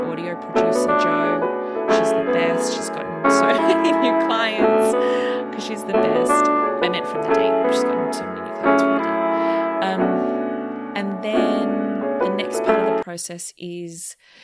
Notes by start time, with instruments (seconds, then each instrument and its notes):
Already playing: upright piano B2 A3 C#4 D4 F#4
0.54 upright piano B2 A3 D4 F#4 C#5, tenor saxophone A3
0.75 tenor saxophone B3
0.88 tenor saxophone D4
1.23 upright piano G#4 C#5
1.42 upright piano F#4 B4
1.75 upright piano E4 A4
1.88 upright piano F#2 A3 C#4 E4 G#4, tenor saxophone A3
2.27 tenor saxophone B3
3.24 upright piano F#2 A3 C#4 E4 G#4, tenor saxophone C#4
3.58 tenor saxophone E4
4.58 upright piano B2 A3 C#4 D4 F#4
4.63 tenor saxophone A3
4.93 tenor saxophone B3
5.93 upright piano B2 A3 D4 C#5, tenor saxophone A3
5.97 upright piano F#4
6.15 tenor saxophone B3
6.29 tenor saxophone D4
6.62 upright piano G#4 C#5
6.81 upright piano F#4 B4
7.15 upright piano E4 A4
7.28 upright piano F#2 A3 C#4 E4 G#4, tenor saxophone A3
7.64 tenor saxophone B3
8.63 upright piano F#2 A3 C#4 E4 G#4, tenor saxophone C#4
8.99 tenor saxophone E4
9.98 upright piano B2 A3 C#4 D4 F#4
11.33 upright piano B2 A3 C#4 D4 F#4
12.01 upright piano G#4 C#5
12.21 upright piano F#4 B4
12.54 upright piano E4 A4
12.67 upright piano F#2 A3 C#4 E4 G#4, tenor saxophone A3